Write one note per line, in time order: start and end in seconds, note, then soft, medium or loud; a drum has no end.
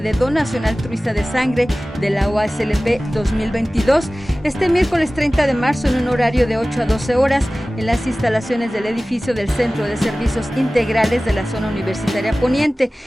0.00 0.10 A2 medium
0.00 0.11 E3 medium
0.12 0.34 A1 medium
0.12 0.36 A2 medium
0.12 0.36 E3 medium
0.12 kick loud
0.12 floor tom medium
0.39 0.63 A2 medium
0.39 0.67 A2 medium
0.39 0.64 E3 medium
0.39 0.64 G3 medium
0.39 floor tom medium
0.39 mid tom medium
0.53 floor tom medium
0.65 0.86 A1 medium
0.65 0.88 A2 medium
0.65 0.89 E3 medium
0.65 kick medium
0.65 snare medium
0.79 floor tom medium
0.79 mid tom medium
0.91 1.11 A2 medium
0.91 1.15 A2 medium
0.91 1.15 E3 medium
1.04 mid tom medium
1.17 1.37 D2 loud
1.17 1.42 D3 medium
1.17 1.42 A3 medium
1.17 1.42 D4 medium
1.17 kick medium
1.17 floor tom medium
1.44 1.67 D3 medium
1.44 1.64 D3 medium
1.44 1.67 A3 medium
1.56 floor tom medium
1.69 1.90 D2 medium
1.69 1.94 D3 medium
1.69 1.94 A3 medium
1.69 1.94 D4 loud
1.69 kick medium
1.69 snare medium
1.82 floor tom medium
1.95 2.18 D3 medium
1.95 2.16 D3 medium
1.95 2.19 A3 medium
1.95 floor tom medium
2.21 2.41 D2 loud
2.21 2.45 D3 medium
2.21 2.45 A3 medium
2.21 kick loud
2.21 floor tom medium
2.46 2.71 D3 medium
2.46 2.75 D3 medium
2.46 2.72 A3 medium
2.46 2.72 D4 medium
2.46 floor tom medium
2.60 floor tom medium
2.73 2.93 D2 medium
2.73 2.97 D3 medium
2.73 2.97 A3 medium
2.73 kick loud
2.73 snare medium
2.87 floor tom medium
2.87 mid tom medium
3.00 3.23 D3 medium
3.00 3.19 D3 medium
3.00 3.23 A3 medium
3.12 mid tom medium
3.25 3.46 G1 medium
3.25 3.49 G2 medium
3.25 3.50 D3 medium
3.25 3.50 G3 medium
3.25 kick medium
3.25 floor tom medium
3.52 3.75 G2 medium
3.52 3.72 G2 medium
3.52 3.75 D3 medium
3.65 floor tom medium
3.77 3.98 G1 medium
3.77 4.01 G2 medium
3.77 4.02 D3 medium
3.77 4.02 G3 medium
3.77 kick loud
3.77 snare medium
3.91 floor tom medium
4.02 4.26 G2 medium
4.02 4.23 G2 medium
4.02 4.26 D3 medium
4.02 floor tom medium
4.29 4.49 G1 medium
4.29 4.52 G2 medium
4.29 4.52 D3 medium
4.29 kick loud
4.29 floor tom medium
4.54 4.79 G2 medium
4.54 4.83 G2 medium
4.54 4.79 D3 medium
4.54 4.79 G3 medium
4.54 floor tom medium
4.69 floor tom medium
4.80 5.01 G1 loud
4.80 5.04 G2 medium
4.80 5.04 D3 medium
4.80 kick medium
4.80 snare medium
4.95 floor tom medium
4.95 mid tom medium
5.07 5.28 C2 medium
5.07 5.30 G2 medium
5.07 5.30 D3 medium
5.21 mid tom medium
5.32 5.53 D2 loud
5.32 5.57 D3 medium
5.32 5.57 A3 loud
5.32 5.57 D4 medium
5.32 kick loud
5.32 floor tom medium
5.58 5.82 D3 medium
5.58 5.79 D3 medium
5.58 5.82 A3 medium
5.73 floor tom medium
5.85 6.05 D2 loud
5.85 6.09 D3 medium
5.85 6.09 A3 medium
5.85 6.10 D4 medium
5.85 kick loud
5.85 snare medium
5.99 floor tom medium
6.10 6.31 D3 medium
6.10 6.34 D3 medium
6.10 6.34 A3 medium
6.10 floor tom medium
6.36 6.57 D2 medium
6.36 6.60 D3 medium
6.36 6.60 A3 medium
6.36 kick loud
6.36 floor tom medium
6.63 6.87 D3 medium
6.63 6.90 D3 medium
6.63 6.88 A3 medium
6.63 6.88 D4 medium
6.63 floor tom medium
6.76 floor tom medium
6.88 7.09 D2 medium
6.88 7.12 D3 medium
6.88 7.12 A3 medium
6.88 kick loud
6.88 snare medium
7.02 floor tom medium
7.02 mid tom medium
7.14 7.35 E2 medium
7.14 7.38 D3 medium
7.14 7.38 A3 medium
7.28 mid tom medium
7.40 7.61 A1 medium
7.40 7.65 A2 medium
7.40 7.65 E3 medium
7.40 7.65 G3 loud
7.40 kick loud
7.40 floor tom medium
7.55 floor tom medium
7.66 7.90 A2 medium
7.66 7.87 A2 medium
7.66 7.90 E3 medium
7.81 floor tom medium
7.92 8.13 A1 medium
7.92 8.17 A2 medium
7.92 8.17 E3 loud
7.92 8.17 G3 loud
7.92 kick medium
7.92 snare medium
8.19 8.39 A2 medium
8.19 8.42 A2 medium
8.19 8.42 E3 medium
8.19 floor tom medium
8.19 mid tom medium
8.44 8.68 C3 medium
8.44 8.69 G3 medium
8.44 8.69 A#3 medium
8.70 8.95 C3 medium
8.70 8.95 G3 medium
8.70 8.95 A#3 medium
8.96 9.19 C3 medium
8.96 9.20 G3 medium
8.96 snare medium
9.22 9.45 C3 medium
9.22 9.45 G3 medium
9.22 mid tom medium
9.36 floor tom medium
9.48 9.69 D2 medium
9.48 9.98 D3 medium
9.48 9.76 A3 medium
9.48 9.74 D4 loud
9.48 9.73 F4 medium
9.48 kick medium
9.48 crash loud
9.74 9.84 D3 medium
9.74 10.00 A3 medium
9.74 10.00 D4 medium
9.74 10.00 F4 medium
9.74 open hi-hat medium
9.87 10.02 D2 medium
9.99 10.50 D3 medium
9.99 10.20 D3 loud
9.99 10.51 A3 medium
9.99 10.51 D4 medium
9.99 10.52 F4 medium
9.99 snare loud
9.99 open hi-hat medium
10.26 10.46 D2 loud
10.26 kick medium
10.26 open hi-hat medium
10.51 11.02 D3 medium
10.51 10.71 D3 medium
10.51 10.79 A3 medium
10.51 10.77 D4 medium
10.51 10.76 F4 loud
10.51 open hi-hat medium
10.77 10.98 D2 medium
10.77 11.03 A3 medium
10.77 11.03 D4 medium
10.77 11.04 F4 medium
10.77 open hi-hat medium
11.03 11.24 E2 medium
11.03 11.27 D3 medium
11.03 11.30 A3 medium
11.03 11.28 D4 medium
11.03 11.28 F4 medium
11.03 snare loud
11.03 open hi-hat medium
11.29 11.39 A1 medium
11.29 11.53 A2 medium
11.29 11.54 E3 medium
11.29 11.56 A3 medium
11.29 11.55 C#4 medium
11.29 11.56 E4 medium
11.29 kick loud
11.29 open hi-hat medium
11.43 11.52 A2 medium
11.55 11.75 A1 loud
11.55 12.06 A2 medium
11.55 12.05 E3 medium
11.55 11.83 A3 loud
11.55 11.81 C#4 medium
11.55 11.80 E4 loud
11.55 open hi-hat medium
11.81 11.91 A2 medium
11.81 12.07 A3 medium
11.81 12.06 C#4 medium
11.81 12.07 E4 medium
11.81 open hi-hat medium
11.95 12.09 A1 medium
12.06 12.27 A2 loud
12.06 12.57 E3 medium
12.06 12.58 A3 medium
12.06 12.58 C#4 medium
12.06 12.59 E4 medium
12.06 snare loud
12.06 open hi-hat medium
12.32 12.53 A1 medium
12.32 kick medium
12.32 open hi-hat medium
12.58 12.65 A2 loud
12.58 12.65 A2 medium
12.58 12.65 E3 loud
12.58 12.65 A3 loud
12.58 12.65 C#4 medium
12.58 12.65 E4 loud
12.58 open hi-hat medium